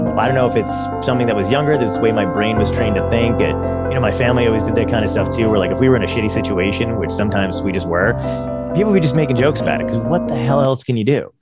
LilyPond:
\new Staff \with { instrumentName = "Grand piano" } { \time 6/8 \key f \lydian \tempo 4. = 45 << { g,,16 <c' f''>8 c'8 c'8 r16 c'16 d'16 c'8 | f,,16 <c' e''>8 c'8 c'8 r16 c'16 d'16 c'8 | f,,16 <c' e''>8 c'8 c'8 r16 c'16 d'16 c'8 | c,16 <b e''>8 b8 b16 aes,,16 <bes ees''>8 bes16 ees'16 bes16 | } \\ { c''8 c''16 f''16 a'16 f''16 c''16 f''16 a'16 f''16 c''16 f''16 | b'8 b'16 e''16 a'16 e''16 b'16 e''16 a'16 e''16 b'16 e''16 | c''8 c''16 e''16 a'16 e''16 c''16 e''16 a'16 e''16 c''16 e''16 | d''8 d''16 e''16 b'16 e''16 c''8 c''16 ees''16 bes'16 ees''16 | } >> }